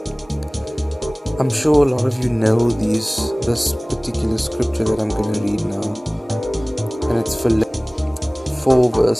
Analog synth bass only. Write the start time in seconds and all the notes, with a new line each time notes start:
0.06 D1
0.30 D2
0.54 D1
0.78 D2
1.02 D1
1.26 A1
1.50 A2
1.63 A1
1.73 A1
1.98 A2
2.22 A1
2.35 A2
2.46 A2
2.59 A1
2.70 A1
2.94 A2
3.18 D2
3.42 D1
3.55 D2
3.66 D2
3.90 D1
4.14 D2
4.38 D1
4.51 D2
4.62 D2
4.86 D1
5.10 A1
5.34 A2
5.47 A1
5.58 A1
5.82 A2
6.06 A1
6.19 A2
6.30 A2
6.43 A1
6.54 A1
6.78 A2
7.02 D2
7.26 D1
7.39 D2
7.50 D2
7.74 D1
7.98 D2
8.22 D1
8.35 D2
8.46 D2
8.70 D1
8.94 A1